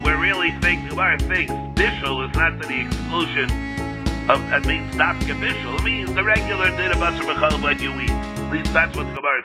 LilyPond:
<<
  \new Staff \with { instrumentName = "Tonewheel organ" } { \time 4/4 \key cis \minor \tempo 4 = 105 r1 | r1 | r1 | <cis'' gis'' e'''>1 | }
  \new Staff \with { instrumentName = "Upright piano" } { \time 4/4 \key cis \minor <cis' e' gis'>8 <cis' e' gis'>8 <cis' e' gis'>8 <cis' e' gis'>8 <cis' e' gis'>8 <cis' e' gis'>8 <cis' e' gis'>8 <cis' e' gis'>8 | <cis' e' a'>8 <cis' e' a'>8 <cis' e' a'>8 <cis' e' a'>8 <cis' e' a'>8 <cis' e' a'>8 <cis' e' b'>8 <cis' e' b'>8 | <bis dis' gis'>8 <bis dis' fis'>8 <bis dis' gis'>8 <bis dis' gis'>8 <bis dis' fis'>8 <bis dis' fis'>8 <bis dis' gis'>8 <bis dis' fis'>8 | <cis' e' gis'>8 <cis' e' gis'>8 <cis' e' gis'>8 <cis' e' gis'>8 <cis' e' gis'>8 <cis' e' gis'>8 <cis' e' gis'>8 <cis' e' fis'>8 | }
  \new Staff \with { instrumentName = "Upright piano" } { \clef bass \time 4/4 \key cis \minor cis4. r2 r8 | a,4. r2 r8 | gis,4. r2 r8 | cis4. r2 r8 | }
  \new Staff \with { instrumentName = "Cello" } { \time 4/4 \key cis \minor cis'4 cis'4 r2 | r8 b4. cis'4 cis'4 | bis2. dis'4 | e'4 cis'4 gis4 gis8 gis8 | }
  \new Staff \with { instrumentName = "Picked electric bass" } { \clef bass \time 4/4 \key cis \minor cis,8 r16 cis,16 cis,8 dis,8 cis,8 cis,8 cis,8 cis,8 | a,,8 r16 a,,16 a,,8 b,,8 a,,8 a,,8 a,,8 a,,8 | gis,,8 r16 gis,,16 gis,,8 a,,8 gis,,8 gis,,8 gis,,8 gis,,8 | cis,8 r16 cis,16 cis,8 cis,8. r16 cis,8 cis,8 cis,8 | }
  \new DrumStaff \with { instrumentName = "Drums" } \drummode { \time 4/4 <hh bd>8 hh8 <hh bd sn>8 hh8 <hh bd>16 sn16 hh8 <hh bd sn>8 hh8 | <hh bd>8 hh8 <hh bd sn>8 hh8 <hh bd>8 <hh tomfh>8 <hh bd sn>8 <hh tomfh>8 | <hh bd>8 <hh tomfh>8 <hh bd sn>8 hh8 <hh bd>8 <hh tomfh>8 <hh bd sn>8 <hh tomfh>8 | <cymc bd>8 hh8 <hh bd sn>8 hh8 <hh bd>16 sn16 <hh tomfh>8 <hh bd sn>8 <hh tomfh>8 | }
>>